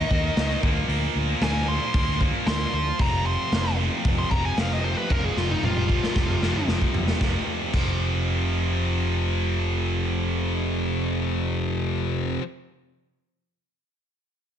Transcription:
Already playing: D#3 A#3 D#4 D#5
0.10 D#2 D#3 A#3 D#4, kick
0.35 C#2 D#3 A#3 D#4, snare, open hi-hat
0.61 D2 A#2 F3 A#3, kick
0.88 D2, open hi-hat
1.15 D2
1.41 D2 A#2 F3 A#3 G#5, snare, open hi-hat
1.68 C6
1.94 D2 A#2 F3 A#3, kick, open hi-hat
2.19 A#2 F3 A#3, kick
2.46 D2 C6, snare, open hi-hat
2.72 D2 C6
2.99 F1 F2 C3 F3 A#5, kick, open hi-hat
3.26 C6
3.52 F1, snare, open hi-hat
3.78 F2 C3 F3
4.05 F1, kick, open hi-hat
4.19 C6
4.30 F1 F2 C3 F3 A#5, kick
4.45 G#5
4.57 F1 F2 C3 F3 F5, snare, open hi-hat
4.73 D#5
4.84 C5
4.98 B4
5.09 F1 F2 C3 F3 A#4, kick, high tom
5.24 G#4, high tom
5.36 F1 F4, snare
5.50 D#4, high tom
5.62 F1 F4, mid tom
5.76 mid tom
5.88 F2 C3 F3, kick
6.03 snare
6.16 F1, kick, snare
6.29 mid tom
6.41 F2 C3 F3, snare
6.56 mid tom
6.67 F1 F2 C3 F3, snare
6.82 kick
6.93 F1, floor tom
7.08 snare
7.19 F1 F2 C3 F3, kick, snare
7.71 F1 F2 C3, kick, crash
7.76 F3

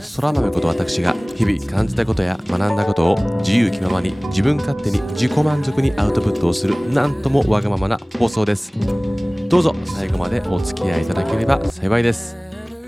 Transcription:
Already playing: A2 G3 C#4
0.32 C#4 D4, kick, closed hi-hat, maracas
0.36 D2 E4
0.40 F#4 B4
0.58 closed hi-hat
0.71 closed hi-hat, maracas
0.92 closed hi-hat
1.04 closed hi-hat, high woodblock, maracas
1.09 snare
1.27 muted upright bass stroke, closed hi-hat
1.40 C#2, closed hi-hat, high woodblock, maracas
1.62 closed hi-hat
1.77 B1, kick, closed hi-hat, maracas
1.98 closed hi-hat
2.12 kick, closed hi-hat, maracas
2.34 closed hi-hat
2.46 snare, closed hi-hat, maracas
2.69 C#5 A5, closed hi-hat, high woodblock
2.82 A4 F#5, closed hi-hat, maracas
3.04 E5, closed hi-hat
3.14 A1 A2 G3, kick, closed hi-hat
3.18 C#4, maracas
3.25 B4
3.40 closed hi-hat
3.53 closed hi-hat, maracas
3.73 closed hi-hat
3.86 closed hi-hat, high woodblock, maracas
3.90 snare
4.09 muted upright bass stroke, snare, closed hi-hat
4.22 G1 A3 F#4, closed hi-hat, high woodblock, maracas
4.44 B3 G4, closed hi-hat
4.58 F#1 B4, closed hi-hat, maracas
4.79 closed hi-hat
4.94 B3 G4, kick, closed hi-hat, maracas
5.16 C#4 A4, closed hi-hat
5.28 snare, closed hi-hat, maracas
5.51 closed hi-hat, high woodblock
5.63 closed hi-hat, maracas
5.85 kick, closed hi-hat
5.98 D2 C#4 D4, kick, closed hi-hat, maracas
6.03 E4 F#4
6.09 B4
6.22 closed hi-hat
6.35 closed hi-hat, maracas
6.56 closed hi-hat
6.68 closed hi-hat, high woodblock, maracas
6.73 snare
6.92 muted upright bass stroke, closed hi-hat
7.04 C#2, closed hi-hat, high woodblock, maracas
7.26 closed hi-hat
7.41 B1, kick, closed hi-hat, maracas
7.62 closed hi-hat
7.76 kick, closed hi-hat, maracas
7.99 closed hi-hat
8.11 snare, closed hi-hat, maracas
8.33 closed hi-hat, high woodblock
8.46 closed hi-hat, maracas
8.69 closed hi-hat
8.76 A2 G3
8.81 A1 C#4, kick, closed hi-hat, maracas
8.88 B4
9.04 closed hi-hat
9.18 closed hi-hat, maracas
9.38 closed hi-hat
9.51 closed hi-hat, high woodblock, maracas
9.55 snare
9.74 muted upright bass stroke, snare, closed hi-hat
9.87 G1, closed hi-hat, high woodblock, maracas
10.09 kick, closed hi-hat
10.23 F#1 B4, closed hi-hat, maracas
10.44 C#4 A4, closed hi-hat
10.59 B3 G4, kick, closed hi-hat, maracas
10.80 A3 F#4 B4, closed hi-hat
10.93 G3 E4, snare, closed hi-hat, maracas
11.15 E3 C#4 G4 E5, closed hi-hat, high woodblock
11.29 E4 C#5, closed hi-hat, high woodblock, maracas
11.50 B4, kick, closed hi-hat
11.62 D2 C#4 D4, kick, closed hi-hat, maracas

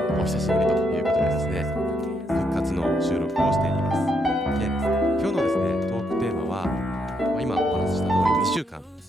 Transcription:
Already playing: F#4 B4 D5
0.09 D2 F#3
0.49 A4 B4 E5
0.65 G3 A3 B3 F#4
0.92 D#5
1.05 A4 B4 E5
1.20 D2
1.75 G3 A3 B3 F#4
2.29 C2 E3
2.82 E3 B3 C4 D4 G4 B4 D5
3.36 G1 B2 D5 E5 A5
3.91 E3 B3 C4 D4 G5
4.08 G5
4.25 B4 F#5
4.46 C#2
4.82 G4 B4 E5
5.01 B3 C#4 E4
5.38 E4 A#4 C#5
5.55 F#2
6.09 G3 A#3 E4 F#4
6.64 B1
7.19 A3 B3 D4 E5
7.56 A4 D5 F#5
7.75 F#1 F#2
8.10 A5
8.25 A3 B3 B5
8.30 D4

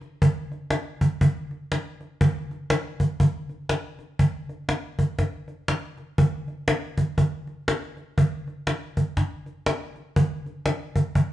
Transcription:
0.01 cajon slap
0.22 cajon bass
0.52 cajon slap
0.70 cajon slap
1.01 cajon bass
1.21 cajon bass, cajon slap
1.51 cajon slap
1.72 cajon slap
2.01 cajon slap
2.21 cajon bass
2.51 cajon slap
2.70 cajon slap
3.00 cajon bass
3.20 cajon bass, cajon slap
3.49 cajon slap
3.69 cajon slap
3.99 cajon slap
4.19 cajon bass
4.49 cajon slap
4.69 cajon slap
4.99 cajon bass
5.19 cajon bass, cajon slap
5.48 cajon slap
5.68 cajon slap
5.98 cajon slap
6.18 cajon bass
6.48 cajon slap
6.68 cajon slap
6.98 cajon bass
7.18 cajon bass, cajon slap
7.47 cajon slap
7.68 cajon slap
7.97 cajon slap
8.18 cajon bass
8.47 cajon slap
8.67 cajon slap
8.97 cajon bass
9.17 cajon bass, cajon slap
9.46 cajon slap
9.66 cajon slap
9.96 cajon slap
10.16 cajon bass
10.46 cajon slap
10.66 cajon slap
10.96 cajon bass
11.15 cajon bass, cajon slap

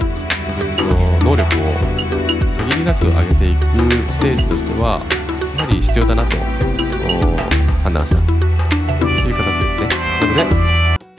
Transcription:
Already playing: E2 D3 G3 B3 D4 E4 F#4
0.01 E4, kick
0.19 cabasa
0.31 clap, cabasa
0.49 darbuka ka, cabasa
0.61 G4
0.78 G3 B3 D4 E4 F#4, darbuka tek, cabasa, claves
0.91 E2 F#4, kick, cabasa
1.09 cabasa
1.21 D4
1.39 E5, darbuka tek, cabasa
1.51 E4, clap, cabasa
1.69 darbuka ka, cabasa
1.81 G3 B3 D4 F#4, kick, darbuka dum
1.99 darbuka ka, cabasa, claves
2.10 G3 B3 D4 G4, cabasa
2.14 F#4
2.29 E4, cabasa, claves
2.41 F#4, kick
2.59 darbuka tek, cabasa
2.71 D4, clap, cabasa
2.88 E5, kick, darbuka tek, cabasa
3.01 E2 E4
3.19 darbuka ka, cabasa
3.31 D2 C3 E3 D4, kick, cabasa
3.50 cabasa
3.62 F#4
3.79 E4, darbuka tek, cabasa
3.91 F#4, clap, cabasa
4.08 darbuka dum, cabasa
4.19 A3 C4 D4 E4 F#4, darbuka dum
4.38 E5, kick, darbuka ka, cabasa, claves
4.51 E4, darbuka tek, cabasa
4.70 cabasa
4.81 kick
4.99 cabasa
5.11 F#4, clap, cabasa
5.29 E4, darbuka ka, cabasa
5.41 F#4
5.58 darbuka tek, cabasa, claves
5.71 A1 C3 A3 B3 D4 G4, kick, cabasa
5.89 E5, cabasa
6.01 E4
6.18 darbuka tek, cabasa
6.31 clap, cabasa
6.49 darbuka ka, cabasa
6.60 B3 C4 E4 G4, kick, darbuka dum
6.79 E4, darbuka ka, cabasa, claves
6.92 F#4, cabasa
7.09 cabasa, claves
7.21 D4, kick
7.38 E5, darbuka tek, cabasa
7.51 D2 E4, clap, cabasa
7.68 kick, darbuka tek, cabasa
7.99 darbuka ka, cabasa
8.11 E2 E3 G3 D4 F#4 G4 E5, kick, cabasa
8.28 E4, cabasa
8.42 F#4
8.59 darbuka tek, cabasa
8.71 D4, clap, cabasa
8.89 E5, darbuka dum, cabasa
8.99 B2 G3 D4 E4 D5, darbuka dum
9.04 F#4
9.18 kick, darbuka ka, cabasa, claves
9.31 D5, darbuka tek, cabasa
9.49 cabasa
9.61 G4, kick
9.78 E4, cabasa
9.91 F#4 C5, clap, cabasa
10.09 darbuka ka, cabasa
10.21 D4
10.38 G3 B3 D4 F#4 E5, darbuka tek, cabasa, claves
10.51 E2 E4 D5, kick, cabasa
10.69 cabasa

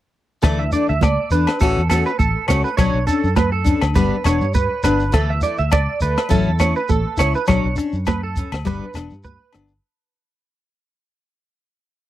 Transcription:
0.42 D2 E3 A3 D4 A4, kick, cross-stick, low agogo, shekere
0.59 E5
0.72 A3 D4 D5, closed hi-hat, muted conga, shekere
0.89 D2 E5, shekere
1.01 C#2 D5, kick, cross-stick, high conga, low agogo, shekere
1.31 E2 D4 B4, closed hi-hat, shekere
1.35 A3
1.47 cross-stick, low agogo, shekere
1.60 A1 E3 A3 C#4 F#4 A4, kick, muted conga, shekere
1.77 E2
1.89 C#4 F#4 A4, cross-stick, closed hi-hat, high conga, low agogo, shekere
1.94 A3
2.06 B4, shekere
2.19 A1 A4, kick, high conga, shekere
2.48 C#2 A3 C#4 F#4 C#5, cross-stick, closed hi-hat, low agogo, shekere
2.64 B4, shekere
2.77 B1 F#3 C#4 D4 C#5, kick, cross-stick, muted conga, low agogo, shekere
2.94 B1
3.07 C#4 D4 A4, closed hi-hat, muted conga, shekere
3.24 F#2, shekere
3.36 B4, kick, cross-stick, high conga, low agogo, shekere
3.52 A4
3.64 C#4 D4, kick, closed hi-hat, shekere
3.81 D2, cross-stick, low agogo, shekere
3.95 G1 G3 B3 D4 B4, kick, muted conga, shekere
4.24 E1 B3 D4 C#5, cross-stick, closed hi-hat, low agogo, shekere
4.41 G2, shekere
4.54 B4, kick, high conga, shekere
4.83 G1 B3 D4 B4, cross-stick, closed hi-hat, low agogo, shekere
4.99 shekere
5.12 D2 E3 A3 A4, muted steel-string acoustic guitar stroke, kick, cross-stick, muted conga, low agogo, shekere
5.30 E5
5.41 E4 D5, closed hi-hat, muted conga, shekere
5.45 A3
5.58 D2 E5, shekere
5.71 C#2 D5, kick, cross-stick, high conga, low agogo, shekere
6.01 D2 A3 B4, closed hi-hat, muted conga, shekere
6.17 cross-stick, low agogo, shekere
6.29 A1 F#3 C#4 E4 A4, kick, muted conga, shekere
6.48 E2
6.59 C#4 E4 C#5, cross-stick, closed hi-hat, high conga, low agogo, shekere
6.76 B4, shekere
6.89 A1 A4, kick, high conga, shekere
7.17 C#2 C#4 E4 C#5, cross-stick, closed hi-hat, low agogo, shekere
7.34 B4, shekere
7.47 B1 F#3 C#4 D4 C#5, kick, cross-stick, muted conga, low agogo, shekere
7.64 B1
7.76 C#4 D4, muted clean electric guitar stroke, closed hi-hat, muted conga, shekere
7.92 F#2, shekere
8.06 B4, kick, cross-stick, high conga, low agogo, shekere
8.23 A4
8.36 C#4, kick, closed hi-hat, muted conga, shekere
8.52 D2, cross-stick, low agogo, shekere
8.65 G1 G3 B3 D4 B4, kick, muted conga, shekere
8.94 E1 B3 D4, cross-stick, closed hi-hat, low agogo, shekere
9.10 G2, shekere
9.23 B4, kick, high conga, shekere
9.53 G1 B3 D4, cross-stick, closed hi-hat, low agogo
9.68 shekere

